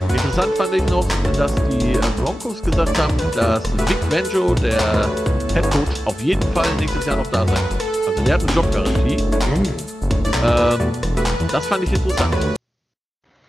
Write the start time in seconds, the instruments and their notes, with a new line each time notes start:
Already playing: detuned saw bass F#2, analog synth pad D4 C#5
0.09 tine electric piano A3 F#4 F#5, digital synth lead B4, kick, closed hi-hat, cabasa
0.19 digital synth lead B4, clap, cabasa
0.32 detuned saw bass F#1, closed hi-hat, cabasa
0.42 digital synth lead A4, cross-stick, open hi-hat
0.56 closed hi-hat, cabasa
0.65 cabasa
0.79 detuned saw bass C#2, closed hi-hat, cabasa
0.88 detuned saw bass A1, kick, open hi-hat
1.02 detuned saw bass F#1, closed hi-hat, cabasa
1.11 clap, cabasa
1.25 tine electric piano A3 F#4 C#5, kick, cross-stick, closed hi-hat, cabasa
1.34 open hi-hat
1.48 detuned saw bass A1, closed hi-hat, cabasa
1.57 detuned saw bass B1, tine electric piano A3 D4 E4 C#5, analog synth pad A3 A4, kick, cabasa
1.71 closed hi-hat, cabasa
1.80 detuned saw bass F#1, open hi-hat
1.94 tine electric piano A3 D4 E4 C#5, closed hi-hat, cabasa
2.03 clap, cabasa
2.17 detuned saw bass B1, closed hi-hat, cabasa
2.26 open hi-hat
2.40 closed hi-hat, cabasa
2.49 cabasa
2.63 detuned saw bass F#1, cabasa
2.72 tine electric piano A3 D4 E4 C#5, kick, cross-stick, open hi-hat
2.86 tine electric piano A3 D4 E4 C#5, digital synth lead D5, closed hi-hat, cabasa
2.95 detuned saw bass B1, clap, cabasa
3.09 kick, closed hi-hat, cabasa
3.18 detuned saw bass E2, digital synth lead B4, open hi-hat
3.33 cross-stick, closed hi-hat, cabasa
3.41 detuned saw bass E2, tine electric piano A3 F#4 G4 D5, cabasa
3.56 closed hi-hat, cabasa
3.65 detuned saw bass E1, cross-stick, open hi-hat
3.79 tine electric piano A3 F#4 G4 E5, digital synth lead B4, closed hi-hat, cabasa
3.88 digital synth lead B4, clap, cabasa
4.02 detuned saw bass E2, closed hi-hat, cabasa
4.11 digital synth lead B4, cross-stick, open hi-hat
4.25 digital synth lead B4, closed hi-hat, cabasa
4.34 cabasa
4.48 detuned saw bass B1, closed hi-hat, cabasa
4.57 kick, open hi-hat
4.71 digital synth lead D5, closed hi-hat, cabasa
4.80 detuned saw bass E2, clap, cabasa
4.94 tine electric piano A3 F#4 G4 C#5, digital synth lead B4, kick, cross-stick, closed hi-hat, cabasa
5.03 detuned saw bass D2, digital synth lead B4, open hi-hat
5.17 closed hi-hat, cabasa
5.26 detuned saw bass C#2, tine electric piano B3 E4 C#5, kick, cabasa
5.40 closed hi-hat, cabasa
5.49 detuned saw bass G1, open hi-hat
5.63 tine electric piano B3 E4 C#5, closed hi-hat, cabasa
5.72 clap, cabasa
5.86 detuned saw bass C#2, closed hi-hat, cabasa
5.95 open hi-hat
6.09 closed hi-hat, cabasa
6.18 cabasa
6.32 detuned saw bass G1, cabasa
6.42 tine electric piano B3 E4 C#5, kick, cross-stick, open hi-hat
6.55 tine electric piano B3 E4 C#5, digital synth lead C#5, closed hi-hat, cabasa
6.64 detuned saw bass C#2, clap, cabasa
6.79 kick, closed hi-hat, cabasa
6.87 detuned saw bass F#1, digital synth lead B4, open hi-hat
7.02 cross-stick, closed hi-hat, cabasa
7.11 detuned saw bass F#1, tine electric piano A3 F#4 E5, cabasa
7.25 closed hi-hat, cabasa
7.34 detuned saw bass F#2, cross-stick, open hi-hat
7.47 tine electric piano A3 F#4 F#5, digital synth lead B4, kick, closed hi-hat, cabasa
7.57 digital synth lead B4, clap, cabasa
7.71 detuned saw bass F#1, closed hi-hat, cabasa
7.80 digital synth lead A4, cross-stick, open hi-hat
7.94 closed hi-hat, cabasa
8.03 cabasa
8.17 detuned saw bass C#2, open hi-hat, cabasa
8.26 detuned saw bass A1, kick, open hi-hat
8.40 detuned saw bass F#1, closed hi-hat, cabasa
8.49 snare, clap, cabasa
8.63 tine electric piano A3 F#4 C#5, kick, closed hi-hat, cabasa
8.72 open hi-hat
8.86 detuned saw bass A1, snare, closed hi-hat, cabasa
8.95 detuned saw bass B1, analog synth pad A3 A4, tine electric piano A3 D4 E4 C#5, kick, cabasa
9.09 closed hi-hat, cabasa
9.18 detuned saw bass F#1, open hi-hat
9.32 tine electric piano A3 D4 E4 C#5, closed hi-hat, cabasa
9.42 clap, cabasa
9.55 detuned saw bass B1, closed hi-hat, cabasa
9.65 open hi-hat
9.79 closed hi-hat, cabasa
9.88 cabasa
10.02 detuned saw bass F#1, cabasa
10.11 tine electric piano A3 D4 E4 C#5, kick, cross-stick, open hi-hat
10.25 tine electric piano A3 D4 E4 C#5, digital synth lead D5, closed hi-hat, cabasa
10.34 detuned saw bass B1, clap, cabasa
10.48 kick, closed hi-hat, cabasa
10.57 detuned saw bass E2, digital synth lead B4, open hi-hat
10.71 cross-stick, closed hi-hat, cabasa
10.80 detuned saw bass E2, tine electric piano A3 F#4 G4 D5, cabasa
10.94 closed hi-hat, cabasa
11.03 detuned saw bass E1, cross-stick, open hi-hat
11.17 tine electric piano A3 F#4 G4 E5, digital synth lead B4, closed hi-hat, cabasa
11.26 digital synth lead B4, clap, cabasa
11.40 detuned saw bass E2, closed hi-hat, cabasa
11.49 digital synth lead B4, cross-stick, open hi-hat
11.63 digital synth lead B4, closed hi-hat, cabasa
11.72 cabasa
11.86 detuned saw bass B1, closed hi-hat, cabasa
11.95 kick, open hi-hat
12.09 digital synth lead D5, closed hi-hat, cabasa
12.18 detuned saw bass E2, clap, cabasa
12.32 tine electric piano A3 F#4 G4 C#5, digital synth lead B4, kick, cross-stick, closed hi-hat, cabasa
12.41 detuned saw bass D2, digital synth lead B4, open hi-hat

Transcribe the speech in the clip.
Interessant fand ich noch, dass die äh, Broncos gesagt haben, dass Vic Venjo, der Head Coach, auf jeden Fall nächstes Jahr noch da sein wird. Also der hat eine Jobgarantie. Mm. Ähm, das fand ich interessant.